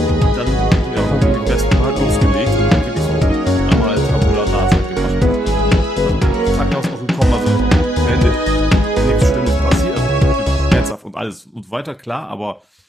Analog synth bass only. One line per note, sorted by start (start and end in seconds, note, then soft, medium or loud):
0.09 0.19 D#2 medium
0.22 0.32 G#1 loud
0.47 0.57 G#1 medium
0.59 0.69 G#1 medium
0.72 0.82 G#1 loud
0.96 1.07 G#1 medium
1.09 1.19 G#1 medium
1.21 1.32 G#1 loud
1.46 1.57 G#1 medium
1.59 1.69 G#1 medium
1.72 1.82 G#1 loud
1.96 2.07 G#1 medium
2.09 2.19 G#1 medium
2.21 2.32 G#1 loud
2.46 2.57 G#1 loud
2.59 2.69 G#1 medium
2.72 2.82 D#2 loud
2.97 3.07 D#2 loud
3.09 3.19 D#2 medium
3.22 3.32 F#1 loud
3.47 3.57 F#2 medium
3.59 3.69 F#1 medium
3.72 3.82 C#2 loud
3.96 4.07 C#2 loud
4.09 4.19 C#2 medium
4.22 4.32 F#1 loud
4.47 4.57 F#1 medium
4.59 4.69 F#1 medium
4.72 4.82 F#1 loud
4.96 5.07 F#1 medium
5.09 5.19 F#1 medium
5.22 5.32 G#1 loud
5.47 5.57 G#1 loud
5.59 5.70 G#1 medium
5.72 5.82 G#1 loud
5.97 6.07 F#1 medium
6.09 6.20 G#1 medium
6.22 6.32 F#1 loud
6.47 6.57 F#1 medium
6.59 6.70 F#1 medium
7.22 7.32 G#1 loud
7.47 7.57 G#2 loud
7.59 7.69 G#1 medium
7.72 7.82 D#2 loud
7.97 8.07 D#2 medium
8.09 8.19 D#2 medium
8.22 8.32 G#1 loud
8.47 8.57 G#1 medium
8.59 8.70 G#1 medium
8.72 8.82 G#1 loud
8.97 9.07 G#1 medium
9.09 9.20 G#1 medium
9.22 9.32 C#2 loud
9.47 9.57 C#2 medium
9.59 9.70 C#2 medium
9.72 9.82 C#2 loud
9.97 10.07 B1 loud
10.09 10.20 C#2 medium
10.22 10.32 C#2 loud
10.47 10.57 C#2 loud
10.59 10.70 C#2 medium
10.72 10.82 B1 loud